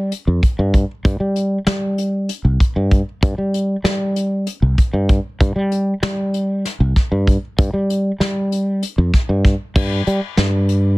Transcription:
Already playing: fretless electric bass G3
0.12 closed hi-hat
0.27 fretless electric bass F2
0.43 kick, closed hi-hat
0.59 fretless electric bass G2
0.74 kick, closed hi-hat
1.05 fretless electric bass G2, kick, closed hi-hat
1.20 fretless electric bass G3
1.36 closed hi-hat
1.67 fretless electric bass G3, snare, closed hi-hat
1.98 closed hi-hat
2.29 closed hi-hat
2.45 fretless electric bass C2
2.60 kick, closed hi-hat
2.76 fretless electric bass G2
2.91 kick, closed hi-hat
3.23 fretless electric bass G2, kick, closed hi-hat
3.38 fretless electric bass G3
3.54 closed hi-hat
3.84 fretless electric bass G3, snare, closed hi-hat
4.16 closed hi-hat
4.47 closed hi-hat
4.62 fretless electric bass C2
4.78 kick, closed hi-hat
4.93 fretless electric bass G2
5.09 kick, closed hi-hat
5.41 fretless electric bass G2, kick, closed hi-hat
5.56 fretless electric bass G3
5.72 closed hi-hat
6.03 fretless electric bass G3, snare, closed hi-hat
6.34 closed hi-hat
6.65 snare, closed hi-hat
6.80 fretless electric bass C2
6.96 kick, snare, closed hi-hat
7.12 fretless electric bass G2
7.27 kick, closed hi-hat
7.59 fretless electric bass G2, kick, closed hi-hat
7.73 fretless electric bass G3
7.90 closed hi-hat
8.20 fretless electric bass G3, snare, closed hi-hat
8.52 closed hi-hat
8.83 closed hi-hat
8.98 fretless electric bass F2
9.14 kick, snare, closed hi-hat
9.29 fretless electric bass G2
9.45 kick, snare, closed hi-hat
9.76 fretless electric bass G2, kick, crash
10.07 fretless electric bass G3, closed hi-hat
10.37 fretless electric bass G2, snare, closed hi-hat
10.69 closed hi-hat

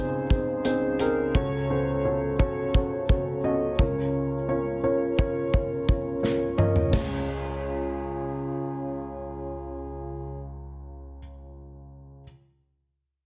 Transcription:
Already playing: upright piano C#2 C#3 C4 D#4 G#4 C5, french horn section C#3 C#4 G#4 C5
0.30 upright piano C4 D#4 G#4 C5, kick, closed hi-hat
0.65 upright piano C4 D#4 G#4 C5, closed hi-hat
0.99 upright piano C4 D#4 G#4 A#4, closed hi-hat
1.35 upright piano C#2 C#3 C#4 F#4 A4 C#5, french horn section F#4 A4, kick
1.70 upright piano C#4 F#4 A4 C5
2.05 upright piano C#4 F#4 A4 C#5
2.39 upright piano C#4 F#4 A4 C#5, kick
2.74 upright piano C#4 F#4 A4 C#5, kick
3.09 upright piano C#4 F#4 A4 C#5, kick
3.44 upright piano C#4 F#4 A4 D#5
3.78 upright piano C#2 C#3 C#4 F4 A#4 C#5, french horn section F4 A#4, kick
4.48 upright piano C#4 F4 A#4 C#5
4.84 upright piano C#4 F4 A#4 C#5
5.18 upright piano C#4 F4 A#4 C#5, kick
5.53 upright piano C#4 F4 A#4 C#5, kick
5.88 upright piano C#4 F4 A#4 C#5, kick
6.23 upright piano C#4 F4 A#4 C#5, snare
6.58 upright piano C#4 F4 A#4 D#5, mid tom
6.76 floor tom
6.90 upright piano C#2 C#4 F4 G#4, french horn section C#3 C#4 F4 G#4, kick, snare, crash
6.94 upright piano C#5

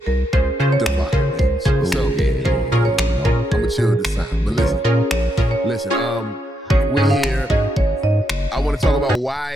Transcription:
0.06 analog synth bass C2, marimba A#4
0.33 analog synth bass C#2, synth pluck C#4 F4 G#4 C5, marimba C5, kick
0.60 analog synth bass C#3, synth pluck C#4 F4 G#4 C5
0.72 marimba C#5
0.86 analog synth bass C#2, finger snap
1.12 analog synth bass C#3, synth pluck C#4 F4 G#4 C5, marimba A#4, kick
1.39 analog synth bass C#2, marimba C5, kick
1.65 analog synth bass C#3, synth pluck C#4 F4 G#4 C5, marimba G#4, kick
1.92 analog synth bass G#1, marimba G#4, finger snap
2.19 analog synth bass A1, marimba A#4, kick
2.45 analog synth bass A#1, synth pluck C#4 F4 G#4 A#4, marimba C5, kick
2.72 analog synth bass A#2, synth pluck C#4 F4 G#4 A#4
2.85 marimba C#5
2.98 analog synth bass A#1, finger snap
3.25 analog synth bass A#2, synth pluck C#4 F4 G#4 A#4, marimba A#4, kick
3.52 analog synth bass A#1, marimba G#4, kick
3.78 analog synth bass A#2, marimba G#4
4.05 analog synth bass G#1, finger snap
4.31 analog synth bass A1
4.58 analog synth bass A#1, synth pluck C#4 F4 G#4 A#4, marimba C#5, kick
4.84 analog synth bass A#2, synth pluck C#4 F4 G#4 A#4, marimba A#4
5.11 analog synth bass A#1, marimba C#5, finger snap
5.37 analog synth bass A#2, synth pluck C#4 F4 G#4 A#4, kick
5.51 marimba C#5
5.90 synth pluck C#4 F4 G#4 C#5
6.70 analog synth bass G#1, synth pluck C#4 D#4 F#4 G#4, marimba C#5, kick
6.97 analog synth bass G#2, synth pluck C#4 D#4 F#4 G#4
7.10 marimba F5
7.23 analog synth bass G#1, finger snap
7.50 analog synth bass G#2, synth pluck C#4 D#4 F#4 G#4, marimba D#5, kick
7.76 analog synth bass G#1, marimba C#5, kick
8.03 analog synth bass G#2, marimba D#5
8.29 analog synth bass F#1, finger snap
8.56 analog synth bass G1
8.83 analog synth bass G#1, synth pluck C#4 D#4 F#4 G#4, marimba C#5, kick
9.09 analog synth bass G#2, synth pluck C#4 D#4 F#4 G#4

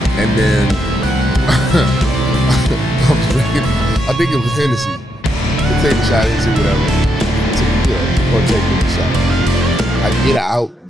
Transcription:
0.04 fingered electric bass C2, distorted electric guitar C3 G3 C4, kick, open hi-hat
0.37 fingered electric bass C2, open hi-hat
0.69 fingered electric bass E1, distorted electric guitar C3 G3 C4, lead electric guitar E5, kick, snare, open hi-hat
1.03 fingered electric bass C2, distorted electric guitar C3 G3 C4, lead electric guitar F#5, open hi-hat
1.35 fingered electric bass C2, distorted electric guitar C3 G3 C4, kick, open hi-hat
1.69 fingered electric bass C2, lead electric guitar E5, open hi-hat
1.86 snare
2.01 fingered electric bass C2, distorted electric guitar C3 G3 C4, lead electric guitar D5, kick, snare, open hi-hat
2.33 fingered electric bass C2, distorted electric guitar C3 G3 C4, open hi-hat
2.65 fingered electric bass A1, distorted electric guitar A2 E3 A3, kick, open hi-hat
2.98 fingered electric bass A1, open hi-hat
3.30 fingered electric bass A1, distorted electric guitar A2 E3 A3, lead electric guitar C#5, kick, snare, open hi-hat
3.63 fingered electric bass E1, distorted electric guitar A2 E3 A3, lead electric guitar E5, open hi-hat
3.81 lead electric guitar E5
3.96 lead electric guitar C#5, kick, crash
5.24 fingered electric bass D1, distorted electric guitar D2 A2 D3, kick, crash
5.58 fingered electric bass D1, lead electric guitar F#5, ride
5.90 fingered electric bass F#1, distorted electric guitar D2 A2 D3, snare, ride
6.23 fingered electric bass D1, distorted electric guitar D2 A2 D3, lead electric guitar A5, kick, ride
6.38 lead electric guitar F#5
6.54 fingered electric bass D1, distorted electric guitar D2 A2 D3, lead electric guitar E5, ride
6.72 lead electric guitar B4
6.87 fingered electric bass D1, lead electric guitar A4, ride
7.04 kick
7.19 fingered electric bass D1, distorted electric guitar D2 A2 D3, snare, ride
7.51 fingered electric bass E1, distorted electric guitar D2 A2 D3, ride
7.84 fingered electric bass F1, distorted electric guitar F2 C3 F3, kick, ride
8.17 fingered electric bass F1, kick, ride
8.48 fingered electric bass F1, distorted electric guitar F2 C3 F3, snare, ride
8.80 fingered electric bass F1, distorted electric guitar F2 C3 F3, kick, ride
9.12 fingered electric bass F1, distorted electric guitar F2 C3 F3, lead electric guitar D5, ride
9.30 lead electric guitar F5
9.46 fingered electric bass F1, lead electric guitar D5, ride
9.62 lead electric guitar D5
9.77 fingered electric bass B1, distorted electric guitar F2 C3 F3, lead electric guitar F5, snare, ride
9.95 lead electric guitar D5
10.09 distorted electric guitar F2 C3 F3, ride
10.13 lead electric guitar C5, snare

